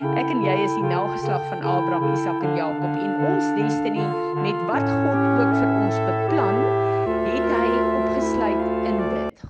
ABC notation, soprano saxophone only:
X:1
M:3/4
L:1/8
Q:1/4=77
K:Dm
V:1 name="Soprano saxophone"
g g g g g g | f f f f f f | ^c2 e2 e2- | e4 f d |]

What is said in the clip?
Ek en jy is die nageslag van Abraham, Isak en Jakob en ons destiny met wat God ook vir ons beplan het hy opgesluit in dit.